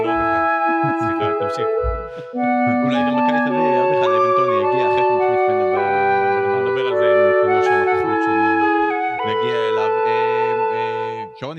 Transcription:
X:1
M:4/4
L:1/16
Q:1/4=105
K:A
V:1 name="Flute"
g12 z4 | f4 (3g2 a2 g2 a4 d'3 c' | a4 f4 =g6 z2 | d4 (3f2 g2 f2 g6 f2 |
b4 a8- a2 z2 |]
V:2 name="Cor anglais"
e12- e2 z2 | d8 c8 | d8 B8 | A12 G2 z2 |
B12- B2 z2 |]
V:3 name="Clarinet"
E4 E4 (3G2 B2 A2 B4 | B,8 F8- | F8 =G8 | F8 E6 z2 |
A12- A2 z2 |]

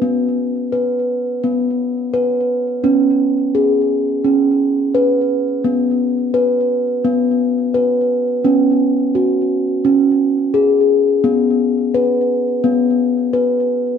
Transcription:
X:1
M:4/4
L:1/8
Q:1/4=86
K:F#mix
V:1 name="Steel tongue drum"
B,2 B2 B,2 B2 | C2 G2 C2 B2 | B,2 B2 B,2 B2 | C2 F2 C2 G2 |
B,2 B2 B,2 B2 |]
V:2 name="Steel tongue drum"
z8 | B,8 | z8 | B,8 |
z8 |]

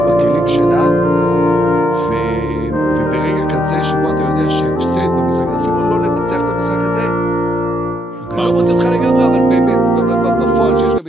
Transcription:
X:1
M:4/4
L:1/8
Q:1/4=88
K:Bb
V:1 name="Trumpet"
d z c B4 z | c B G2 G2 A2 | A2 B4- B z | d2 e f4- f |]
V:2 name="Trumpet"
F6- F z | E2 E D C2 C2 | D2 D4- D z | F B3 G F F G |]
V:3 name="French horn" clef=bass
F,6- F, z | G,2 G,2 G,2 F,2 | F,2 F,4- F, z | z4 G F G2 |]
V:4 name="Euphonium" clef=bass
D,6- D, z | E,2 E,2 E,2 C,2 | B,,2 B,,4- B,, z | F,2 C2 B,2 B,2 |]
V:5 name="Bass trombone" clef=bass
B,,,4- B,,, z D,,2 | E,,4 E,,2 F,,2 | B,,,6- B,,, z | B,,,6 D,,2 |]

